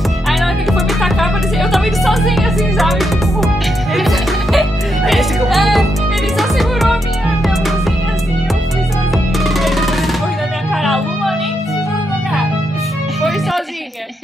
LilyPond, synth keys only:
\new Staff \with { instrumentName = "Synth keys" } { \clef bass \time 4/4 \key gis \minor \tempo 4 = 142 e,8 b,8 e8 fis2 e8 | e,8 b,8 e8 fis2 e8 | gis,8 b,8 dis8 gis2 dis8 | gis,8 b,8 dis8 gis2 dis8 |
e,8 b,8 e8 fis2 e8 | e,8 b,8 e8 fis2 e8 | gis,8 b,8 dis8 gis2 dis8 | gis,8 b,8 dis8 gis2 dis8 | }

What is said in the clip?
Aí na hora que ele foi me tacar, parecia, eu tava indo sozinha, assim, sabe? Tipo, ele, deixa que eu é, ele só segurou a minha, minha blusinha assim e eu fui sozinha. Aí depois ele ficou rindo da minha cara. A Luma nem precisou jogar. Foi sozinha.